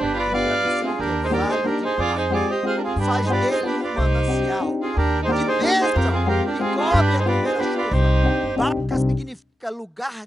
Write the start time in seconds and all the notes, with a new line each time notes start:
0.00 G1 D4 G4 B4
0.17 F4 B4 D5
0.32 B3 D4 F4 G4 B4 D5 F5
0.65 B3 D4 F4 G4
0.83 C4 F4 G#4
0.99 D#2 D4 G4 A#4
1.24 D#4 G#4 C5
1.31 A#3 D4 D#4 G4 A#4 D5
1.50 D#4 G#4 C5
1.64 A#3 D4 D#4 G4 A#4
1.84 D#4 G#4 C5
1.98 F2 F4 G#4 D5
2.17 D#4 G#4 C5
2.29 G#3 C4 F4 G4 G#4
2.34 D5
2.50 G4 C5 D#5
2.63 G#3 C4 F4 G4 C5 F5
2.67 G#4
2.77 D4 A#4
2.84 C4 F4 G#4
2.96 G2 D4 G4
3.01 B4
3.25 B3 D4 D#4 F4 G#4 C5
3.30 F4 G4 B4 D5
3.51 D#4 G#4 C5
3.61 B3 D4 F4 G4
3.66 D4 B4
3.83 F4 B4 D5
3.95 C2 D#4 G4 C5
4.28 C4 D4 D#4 G4
4.60 C4 D4 D#4 G4
4.81 C4 F4 G#4
4.97 D#2 D4 G4 A#4
5.23 D#4 G#4 C5
5.27 A#3 D4 D#4 G4 A#4
5.32 D5
5.48 D#4 G#4 C5
5.61 A#3 D4 D#4 G4 A#4
5.81 D#4 G#4 C5
5.95 F2 F4 G4 A#4
6.13 C4 F4 G#4
6.26 G#3 C4 F4 G4 A#4
6.45 D4 G4 A#4
6.59 G#3 C4 F4 G4 G#4
6.77 C4 F4 G#4
6.92 G2 D4 G4 B4
7.19 D#4 G#4 C5
7.24 B3 D4 F4 G4 B4 D5
7.45 D#4 G#4 C5
7.58 B3 D4 F4 G4 B4
7.77 F4 B4 D5
7.91 C2 D#4 G4 C5
8.23 C4 D4 D#4 G4
8.43 G1
8.56 A#1 C4 D4 D#4 G4
8.77 C2
8.91 C2 C4 D4 D#4 G4